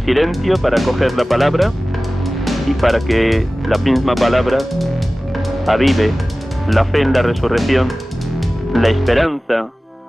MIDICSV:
0, 0, Header, 1, 5, 480
1, 0, Start_track
1, 0, Tempo, 425532
1, 1825, Time_signature, 4, 2, 24, 8
1, 10437, End_track
2, 0, Start_track
2, 0, Title_t, "Ambient pad"
2, 0, Program_c, 0, 92
2, 0, Note_on_c, 0, 61, 86
2, 0, Note_on_c, 0, 66, 80
2, 0, Note_on_c, 0, 76, 100
2, 3732, Note_off_c, 0, 76, 0
2, 3745, Note_on_c, 0, 73, 94
2, 7572, Note_off_c, 0, 73, 0
2, 7587, Note_on_c, 0, 68, 97
2, 10437, Note_off_c, 0, 61, 0
2, 10437, Note_off_c, 0, 66, 0
2, 10437, Note_off_c, 0, 68, 0
2, 10437, End_track
3, 0, Start_track
3, 0, Title_t, "Detuned saw bass"
3, 0, Program_c, 1, 39
3, 1106, Note_on_c, 1, 28, 101
3, 1211, Note_off_c, 1, 28, 0
3, 2192, Note_on_c, 1, 30, 98
3, 2651, Note_off_c, 1, 30, 0
3, 2671, Note_on_c, 1, 32, 94
3, 2891, Note_off_c, 1, 32, 0
3, 4945, Note_on_c, 1, 28, 100
3, 5051, Note_off_c, 1, 28, 0
3, 6031, Note_on_c, 1, 30, 96
3, 6491, Note_off_c, 1, 30, 0
3, 6511, Note_on_c, 1, 30, 97
3, 6847, Note_off_c, 1, 30, 0
3, 7345, Note_on_c, 1, 30, 102
3, 7567, Note_off_c, 1, 30, 0
3, 8785, Note_on_c, 1, 28, 104
3, 8891, Note_off_c, 1, 28, 0
3, 9872, Note_on_c, 1, 30, 95
3, 10331, Note_off_c, 1, 30, 0
3, 10437, End_track
4, 0, Start_track
4, 0, Title_t, "Wobble bass"
4, 0, Program_c, 2, 39
4, 0, Note_on_c, 2, 30, 104
4, 127, Note_off_c, 2, 30, 0
4, 145, Note_on_c, 2, 30, 97
4, 607, Note_off_c, 2, 30, 0
4, 625, Note_on_c, 2, 30, 98
4, 1087, Note_off_c, 2, 30, 0
4, 1471, Note_on_c, 2, 28, 105
4, 1931, Note_off_c, 2, 28, 0
4, 1951, Note_on_c, 2, 30, 95
4, 2171, Note_off_c, 2, 30, 0
4, 2911, Note_on_c, 2, 37, 101
4, 3727, Note_off_c, 2, 37, 0
4, 3745, Note_on_c, 2, 30, 102
4, 3967, Note_off_c, 2, 30, 0
4, 3986, Note_on_c, 2, 30, 97
4, 4447, Note_off_c, 2, 30, 0
4, 4465, Note_on_c, 2, 30, 96
4, 4927, Note_off_c, 2, 30, 0
4, 5311, Note_on_c, 2, 28, 97
4, 5771, Note_off_c, 2, 28, 0
4, 5791, Note_on_c, 2, 30, 99
4, 6011, Note_off_c, 2, 30, 0
4, 6865, Note_on_c, 2, 37, 97
4, 7087, Note_off_c, 2, 37, 0
4, 7105, Note_on_c, 2, 37, 99
4, 7327, Note_off_c, 2, 37, 0
4, 7585, Note_on_c, 2, 30, 98
4, 7807, Note_off_c, 2, 30, 0
4, 7824, Note_on_c, 2, 30, 95
4, 8287, Note_off_c, 2, 30, 0
4, 8305, Note_on_c, 2, 30, 94
4, 8767, Note_off_c, 2, 30, 0
4, 9152, Note_on_c, 2, 28, 102
4, 9611, Note_off_c, 2, 28, 0
4, 9631, Note_on_c, 2, 30, 98
4, 9851, Note_off_c, 2, 30, 0
4, 10352, Note_on_c, 2, 37, 101
4, 10437, Note_off_c, 2, 37, 0
4, 10437, End_track
5, 0, Start_track
5, 0, Title_t, "Drums"
5, 271, Note_on_c, 9, 37, 75
5, 384, Note_off_c, 9, 37, 0
5, 385, Note_on_c, 9, 42, 86
5, 498, Note_off_c, 9, 42, 0
5, 625, Note_on_c, 9, 36, 69
5, 625, Note_on_c, 9, 42, 53
5, 738, Note_off_c, 9, 36, 0
5, 738, Note_off_c, 9, 42, 0
5, 865, Note_on_c, 9, 38, 127
5, 865, Note_on_c, 9, 42, 80
5, 978, Note_off_c, 9, 38, 0
5, 978, Note_off_c, 9, 42, 0
5, 1232, Note_on_c, 9, 37, 74
5, 1232, Note_on_c, 9, 42, 55
5, 1345, Note_off_c, 9, 37, 0
5, 1345, Note_off_c, 9, 42, 0
5, 1346, Note_on_c, 9, 42, 85
5, 1459, Note_off_c, 9, 42, 0
5, 1472, Note_on_c, 9, 42, 57
5, 1585, Note_off_c, 9, 42, 0
5, 1585, Note_on_c, 9, 46, 93
5, 1698, Note_off_c, 9, 46, 0
5, 1825, Note_on_c, 9, 36, 125
5, 1825, Note_on_c, 9, 42, 80
5, 1938, Note_off_c, 9, 36, 0
5, 1938, Note_off_c, 9, 42, 0
5, 2192, Note_on_c, 9, 37, 78
5, 2305, Note_off_c, 9, 37, 0
5, 2305, Note_on_c, 9, 42, 78
5, 2418, Note_off_c, 9, 42, 0
5, 2546, Note_on_c, 9, 42, 53
5, 2659, Note_off_c, 9, 42, 0
5, 2786, Note_on_c, 9, 38, 125
5, 2786, Note_on_c, 9, 42, 81
5, 2899, Note_off_c, 9, 38, 0
5, 2899, Note_off_c, 9, 42, 0
5, 2912, Note_on_c, 9, 37, 53
5, 3025, Note_off_c, 9, 37, 0
5, 3151, Note_on_c, 9, 36, 105
5, 3152, Note_on_c, 9, 37, 75
5, 3152, Note_on_c, 9, 42, 51
5, 3264, Note_off_c, 9, 36, 0
5, 3265, Note_off_c, 9, 37, 0
5, 3265, Note_off_c, 9, 42, 0
5, 3266, Note_on_c, 9, 42, 80
5, 3379, Note_off_c, 9, 42, 0
5, 3393, Note_on_c, 9, 42, 54
5, 3505, Note_off_c, 9, 42, 0
5, 3505, Note_on_c, 9, 36, 69
5, 3506, Note_on_c, 9, 46, 93
5, 3618, Note_off_c, 9, 36, 0
5, 3618, Note_off_c, 9, 46, 0
5, 3745, Note_on_c, 9, 36, 123
5, 3746, Note_on_c, 9, 42, 78
5, 3858, Note_off_c, 9, 36, 0
5, 3859, Note_off_c, 9, 42, 0
5, 4112, Note_on_c, 9, 37, 79
5, 4225, Note_off_c, 9, 37, 0
5, 4226, Note_on_c, 9, 42, 79
5, 4339, Note_off_c, 9, 42, 0
5, 4465, Note_on_c, 9, 36, 62
5, 4466, Note_on_c, 9, 42, 50
5, 4578, Note_off_c, 9, 36, 0
5, 4578, Note_off_c, 9, 42, 0
5, 4705, Note_on_c, 9, 38, 117
5, 4705, Note_on_c, 9, 42, 79
5, 4818, Note_off_c, 9, 38, 0
5, 4818, Note_off_c, 9, 42, 0
5, 5071, Note_on_c, 9, 37, 75
5, 5071, Note_on_c, 9, 42, 48
5, 5184, Note_off_c, 9, 37, 0
5, 5184, Note_off_c, 9, 42, 0
5, 5186, Note_on_c, 9, 42, 76
5, 5298, Note_off_c, 9, 42, 0
5, 5312, Note_on_c, 9, 42, 51
5, 5425, Note_off_c, 9, 42, 0
5, 5425, Note_on_c, 9, 46, 93
5, 5538, Note_off_c, 9, 46, 0
5, 5665, Note_on_c, 9, 36, 118
5, 5666, Note_on_c, 9, 42, 77
5, 5778, Note_off_c, 9, 36, 0
5, 5779, Note_off_c, 9, 42, 0
5, 6031, Note_on_c, 9, 37, 82
5, 6144, Note_off_c, 9, 37, 0
5, 6146, Note_on_c, 9, 42, 80
5, 6258, Note_off_c, 9, 42, 0
5, 6385, Note_on_c, 9, 42, 50
5, 6498, Note_off_c, 9, 42, 0
5, 6626, Note_on_c, 9, 38, 118
5, 6626, Note_on_c, 9, 42, 78
5, 6738, Note_off_c, 9, 38, 0
5, 6738, Note_off_c, 9, 42, 0
5, 6752, Note_on_c, 9, 37, 60
5, 6865, Note_off_c, 9, 37, 0
5, 6991, Note_on_c, 9, 36, 102
5, 6992, Note_on_c, 9, 37, 80
5, 6992, Note_on_c, 9, 42, 51
5, 7104, Note_off_c, 9, 36, 0
5, 7105, Note_off_c, 9, 37, 0
5, 7105, Note_off_c, 9, 42, 0
5, 7105, Note_on_c, 9, 42, 77
5, 7218, Note_off_c, 9, 42, 0
5, 7231, Note_on_c, 9, 42, 50
5, 7344, Note_off_c, 9, 42, 0
5, 7345, Note_on_c, 9, 36, 62
5, 7345, Note_on_c, 9, 46, 91
5, 7458, Note_off_c, 9, 36, 0
5, 7458, Note_off_c, 9, 46, 0
5, 7585, Note_on_c, 9, 36, 114
5, 7585, Note_on_c, 9, 42, 77
5, 7697, Note_off_c, 9, 36, 0
5, 7698, Note_off_c, 9, 42, 0
5, 7951, Note_on_c, 9, 37, 81
5, 8064, Note_off_c, 9, 37, 0
5, 8065, Note_on_c, 9, 42, 79
5, 8178, Note_off_c, 9, 42, 0
5, 8305, Note_on_c, 9, 36, 63
5, 8305, Note_on_c, 9, 42, 50
5, 8418, Note_off_c, 9, 36, 0
5, 8418, Note_off_c, 9, 42, 0
5, 8545, Note_on_c, 9, 38, 112
5, 8545, Note_on_c, 9, 42, 80
5, 8658, Note_off_c, 9, 38, 0
5, 8658, Note_off_c, 9, 42, 0
5, 8911, Note_on_c, 9, 37, 83
5, 8911, Note_on_c, 9, 42, 51
5, 9024, Note_off_c, 9, 37, 0
5, 9024, Note_off_c, 9, 42, 0
5, 9025, Note_on_c, 9, 42, 81
5, 9138, Note_off_c, 9, 42, 0
5, 9152, Note_on_c, 9, 42, 53
5, 9264, Note_off_c, 9, 42, 0
5, 9265, Note_on_c, 9, 46, 100
5, 9378, Note_off_c, 9, 46, 0
5, 9505, Note_on_c, 9, 36, 122
5, 9505, Note_on_c, 9, 42, 81
5, 9618, Note_off_c, 9, 36, 0
5, 9618, Note_off_c, 9, 42, 0
5, 9871, Note_on_c, 9, 37, 82
5, 9984, Note_off_c, 9, 37, 0
5, 9985, Note_on_c, 9, 42, 85
5, 10098, Note_off_c, 9, 42, 0
5, 10225, Note_on_c, 9, 36, 61
5, 10225, Note_on_c, 9, 42, 53
5, 10338, Note_off_c, 9, 36, 0
5, 10338, Note_off_c, 9, 42, 0
5, 10437, End_track
0, 0, End_of_file